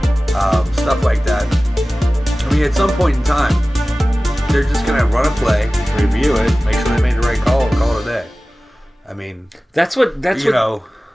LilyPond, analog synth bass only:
\new Staff \with { instrumentName = "Analog synth bass" } { \clef bass \time 4/4 \key bes \lydian \tempo 4 = 121 r8 bes,,16 bes,,16 r16 bes,,16 bes,,16 bes,,16 r8 bes,,16 bes,,16 r8 bes,,16 bes,,16 | r8 bes,,16 bes,,16 r16 bes,,16 bes,,16 bes,,16 r8 bes,,16 bes,,16 r8 bes,,16 bes,,16 | r8 g,,16 g,,16 r16 g,,16 g,,16 g,,16 r8 g,,16 g,,16 r8 g,,16 g,,16 | r8 g,,16 g,,16 r16 g,,16 g,,16 g,,16 r8 g,,16 g,,16 r8 d,8 |
r1 | }